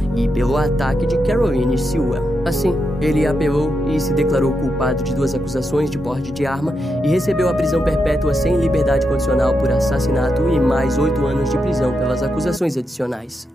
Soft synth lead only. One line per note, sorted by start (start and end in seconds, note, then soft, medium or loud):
0.10 0.93 A#4 loud
0.91 1.74 B4 loud
1.72 2.55 A#4 loud
2.54 3.37 G#4 medium
3.35 5.80 A#4 loud
6.65 8.32 D#5 loud
8.31 9.96 C#5 loud
9.95 11.57 B4 loud
11.56 12.57 D#5 medium